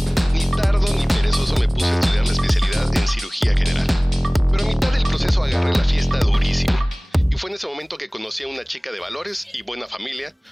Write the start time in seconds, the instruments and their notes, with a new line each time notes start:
Already playing: fm bass F1
0.06 snare, shaker
0.17 fm bass F1, kick, snare, closed hi-hat, shaker
0.29 closed hi-hat, shaker
0.40 closed hi-hat, open hi-hat, shaker
0.53 high woodblock, shaker
0.63 fm bass F1, kick, closed hi-hat, shaker
0.77 shaker
0.86 fm bass D#1, closed hi-hat, open hi-hat, shaker
0.99 snare, shaker
1.10 fm bass F1, kick, snare, closed hi-hat, shaker
1.23 shaker
1.33 closed hi-hat, open hi-hat, high woodblock, shaker
1.45 fm bass D#1, snare, shaker
1.56 kick, closed hi-hat, shaker
1.70 shaker
1.79 fm bass F2, closed hi-hat, open hi-hat, shaker
1.92 snare, shaker
2.03 fm bass F1, kick, snare, closed hi-hat, shaker
2.16 shaker
2.26 closed hi-hat, open hi-hat, shaker
2.39 high woodblock, shaker
2.49 kick, open hi-hat, shaker
2.62 snare, high woodblock, shaker
2.72 fm bass D#1, closed hi-hat, open hi-hat, shaker
2.86 shaker
2.96 kick, snare, closed hi-hat, shaker
3.08 closed hi-hat, high woodblock, shaker
3.19 closed hi-hat, open hi-hat, shaker
3.32 shaker
3.42 fm bass F1, kick, shaker
3.56 shaker
3.66 open hi-hat, shaker
3.79 snare, shaker
3.89 fm bass F1, kick, snare, shaker
4.02 shaker
4.12 open hi-hat, shaker
4.25 high woodblock, shaker
4.35 fm bass F1, kick, shaker
4.49 shaker
4.59 fm bass D#1, open hi-hat, shaker
4.72 shaker
4.82 fm bass F1, kick, snare, shaker
4.95 shaker
5.05 open hi-hat, high woodblock, shaker
5.18 fm bass D#1, shaker
5.28 kick, shaker
5.42 shaker
5.52 fm bass F2, open hi-hat, shaker
5.65 shaker
5.75 fm bass F1, kick, snare, shaker
5.88 shaker
5.98 open hi-hat, shaker
6.11 high woodblock, shaker
6.21 fm bass F1, kick, shaker
6.34 snare, high woodblock, shaker
6.45 open hi-hat, shaker
6.58 shaker
6.68 kick, snare, shaker
6.80 high woodblock, shaker
6.91 open hi-hat, shaker
7.04 shaker
7.14 fm bass F1, kick, floor tom